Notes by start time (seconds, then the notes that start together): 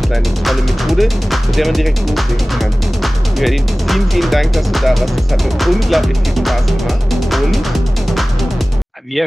0.03 D2, kick, closed hi-hat
0.15 E1 B2, closed hi-hat
0.25 E1 E2, open hi-hat
0.36 E1 E2, closed hi-hat
0.46 kick, clap, closed hi-hat
0.57 D1, closed hi-hat
0.68 D1 F#2, open hi-hat
0.79 D1 B2, clap, closed hi-hat
0.89 D2, kick, closed hi-hat
1.00 E1 B2, closed hi-hat
1.10 E1 E2, open hi-hat
1.22 E1 G2, closed hi-hat
1.32 E3, kick, clap, closed hi-hat
1.43 D1 B2, closed hi-hat
1.53 D1 E2, open hi-hat
1.65 D1 B2, closed hi-hat
1.75 D2, kick, closed hi-hat
1.86 E1 D3, closed hi-hat
1.96 E1, open hi-hat
2.07 E1 G2, closed hi-hat
2.18 kick, clap, closed hi-hat
2.29 G1 B2, closed hi-hat
2.39 G1, open hi-hat
2.50 G1 B2, clap, closed hi-hat
2.61 E2, kick, closed hi-hat
2.72 E1 B2, closed hi-hat
2.82 E1 E2, open hi-hat
2.93 E1 E2, closed hi-hat
3.04 E2, kick, clap, closed hi-hat
3.15 E1 D2, closed hi-hat
3.25 E1 F#2, open hi-hat
3.36 D1 B2, closed hi-hat
3.46 D2, kick, closed hi-hat
3.58 E1 B2, closed hi-hat
3.68 E1 E2, open hi-hat
3.79 E1 E2, closed hi-hat
3.89 kick, clap, closed hi-hat
4.01 D1, closed hi-hat
4.11 D1 F#2, open hi-hat
4.22 D1 B2, clap, closed hi-hat
4.32 D2, kick, closed hi-hat
4.43 E1 B2, closed hi-hat
4.54 E1 E2, open hi-hat
4.65 E1 G2, closed hi-hat
4.75 E3, kick, clap, closed hi-hat
4.86 D1 B2, closed hi-hat
4.96 D1 E2, open hi-hat
5.08 D1 B2, closed hi-hat
5.18 D2, kick, closed hi-hat
5.29 E1 D3, closed hi-hat
5.39 B1 E2, open hi-hat
5.50 B1 E2, closed hi-hat
5.61 G2, kick, clap, closed hi-hat
5.72 G1 E3, closed hi-hat
5.82 G1 D2, open hi-hat
5.93 E1 G1, clap, closed hi-hat
6.04 E2 E3 B3 G4, kick, closed hi-hat
6.15 E1 B2, closed hi-hat
6.25 E1 E2, open hi-hat
6.36 E1 E2 E3 B3 G4, closed hi-hat
6.46 E2, kick, clap, closed hi-hat
6.58 E1 D2, closed hi-hat
6.68 E1 F#2 E3 B3 G4, open hi-hat
6.79 D1 B2, closed hi-hat
6.89 D2, kick, closed hi-hat
7.01 E1 B2, closed hi-hat
7.11 E1 E2 E3 B3 G4, open hi-hat
7.22 E1 E2, closed hi-hat
7.32 kick, clap, closed hi-hat
7.43 D1 E3 B3 G4, closed hi-hat
7.54 D1 F#2, open hi-hat
7.65 D1 B2, clap, closed hi-hat
7.75 D2 E3 B3 G4, kick, closed hi-hat
7.86 E1 B2, closed hi-hat
7.96 E1 E2, open hi-hat
8.08 E1 G2 E3 B3 G4, closed hi-hat
8.18 E3, kick, clap, closed hi-hat
8.29 D1 B2, closed hi-hat
8.39 D1 E2 E3 B3 G4, open hi-hat
8.50 D1 B2, closed hi-hat
8.60 D2, kick, closed hi-hat
8.72 E1 D3, closed hi-hat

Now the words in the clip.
kleine, tolle Methode, mit der man direkt loslegen kann. Lieber vielen, vielen Dank, dass du da warst. Das hat mir unglaublich viel Spaß gemacht und wir